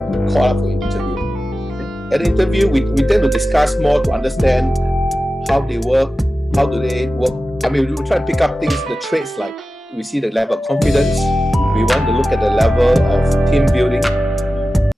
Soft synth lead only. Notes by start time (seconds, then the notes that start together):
2.64 A4
3.00 C5
4.07 E5
4.44 G5
10.48 D5
10.84 E5
11.18 G5
11.54 B5
11.89 A5
12.25 G5
12.61 E5
12.98 D5
14.76 D5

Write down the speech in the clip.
called up for interview. Okay. At the interview, we, we tend to discuss more to understand how they work, how do they work. I mean, we try to pick up things, the traits like we see the level of confidence. Mm. We want to look at the level of team building. Mm.